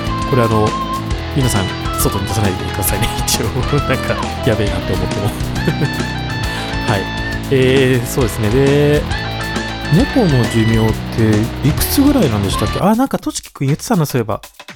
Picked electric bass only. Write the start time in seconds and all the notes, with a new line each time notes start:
0.07 A1
0.22 A1
0.51 E2
0.67 A1
0.96 A1
1.11 E1
1.40 E1
1.55 E1
1.85 E1
2.00 E1
2.29 E1
2.44 E1
2.74 E1
2.89 E1
3.19 E1
3.33 E1
3.63 E1
3.78 E1
4.07 B1
4.23 E1
4.51 E1
4.67 B1
4.97 B1
5.10 B1
5.41 B1
5.56 B1
5.84 B1
5.98 B1
6.28 G#1
6.44 A1
6.74 A1
6.87 A1
7.17 A1
7.32 A1
7.62 E2
7.77 A1
8.06 A1
8.21 E1
8.51 E1
8.65 E1
8.96 E1
9.11 A1
9.40 A1
9.54 A1
9.84 A1
10.00 B1
10.29 B1
10.43 B1
10.74 B1
10.89 B1
11.18 F#2
11.33 B1
11.62 B1
11.78 E1
12.07 E1
12.21 E1
12.52 E1
12.66 E1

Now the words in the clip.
これあの、皆さん、外に出さないでくださいね。一応、なんか、やべえなって思ってもはい。えー、そうですね。で、猫の寿命っていくつぐらいなんでしたっけ？あ、なんかとしきくん言ってたな、そういえば。